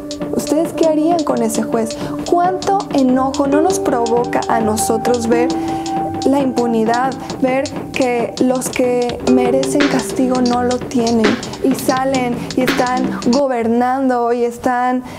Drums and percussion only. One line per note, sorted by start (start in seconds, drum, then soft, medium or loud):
0.11 closed hi-hat medium
0.22 mid tom medium
0.39 mid tom medium
0.47 closed hi-hat medium
0.65 mid tom medium
0.83 closed hi-hat medium
0.83 mid tom soft
1.11 mid tom medium
1.19 closed hi-hat medium
1.29 mid tom soft
1.37 closed hi-hat soft
1.55 closed hi-hat medium
1.55 mid tom medium
1.73 mid tom soft
1.91 closed hi-hat medium
2.01 mid tom medium
2.19 mid tom soft
2.26 closed hi-hat medium
2.44 mid tom medium
2.62 closed hi-hat medium
2.62 mid tom soft
2.80 closed hi-hat soft
2.91 mid tom medium
2.98 closed hi-hat medium
3.09 mid tom soft
3.34 closed hi-hat medium
3.45 mid tom soft
3.70 closed hi-hat medium
3.70 mid tom medium
3.88 mid tom soft
4.06 closed hi-hat medium
4.17 mid tom medium
4.24 closed hi-hat soft
4.35 mid tom soft
4.42 closed hi-hat medium
4.60 mid tom medium
4.78 closed hi-hat medium
4.78 mid tom soft
5.07 mid tom medium
5.14 closed hi-hat medium
5.25 mid tom medium
5.50 closed hi-hat medium
5.50 mid tom medium
5.68 closed hi-hat soft
5.68 mid tom medium
5.86 closed hi-hat medium
5.96 mid tom medium
6.14 mid tom medium
6.22 closed hi-hat medium
6.40 mid tom medium
6.58 closed hi-hat medium
6.58 mid tom medium
6.86 mid tom medium
6.94 closed hi-hat medium
7.04 mid tom medium
7.12 closed hi-hat soft
7.30 closed hi-hat medium
7.30 mid tom medium
7.48 mid tom medium
7.66 closed hi-hat medium
7.76 mid tom medium
7.94 closed hi-hat soft
7.94 mid tom medium
8.02 closed hi-hat medium
8.19 mid tom medium
8.37 closed hi-hat medium
8.37 mid tom medium
8.55 closed hi-hat soft
8.66 mid tom medium
8.73 closed hi-hat medium
8.84 mid tom medium
9.02 closed hi-hat soft
9.09 kick loud
9.20 mid tom medium
9.27 closed hi-hat medium
9.45 mid tom medium
9.63 kick medium
9.63 closed hi-hat medium
9.63 mid tom medium
9.81 snare loud
9.92 mid tom medium
9.92 tambourine soft
9.99 closed hi-hat medium
10.10 closed hi-hat soft
10.10 mid tom medium
10.35 closed hi-hat medium
10.35 mid tom medium
10.46 tambourine medium
10.53 kick loud
10.53 mid tom medium
10.71 kick medium
10.71 closed hi-hat medium
10.81 mid tom medium
10.99 mid tom medium
11.07 closed hi-hat medium
11.07 tambourine medium
11.25 snare loud
11.25 mid tom medium
11.43 closed hi-hat medium
11.43 mid tom medium
11.53 closed hi-hat soft
11.71 mid tom medium
11.79 closed hi-hat medium
11.89 mid tom medium
11.89 tambourine medium
11.97 kick loud
12.14 closed hi-hat medium
12.14 mid tom medium
12.32 mid tom medium
12.50 kick medium
12.50 closed hi-hat medium
12.61 mid tom medium
12.68 snare loud
12.79 mid tom medium
12.79 tambourine soft
12.86 closed hi-hat medium
12.97 closed hi-hat soft
13.04 mid tom medium
13.22 closed hi-hat medium
13.22 mid tom medium
13.33 tambourine medium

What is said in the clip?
¿Ustedes qué harían con ese juez? ¿Cuánto enojo no nos provoca a nosotros ver la impunidad, ver que los que merecen castigo no lo tienen y salen y están gobernando y están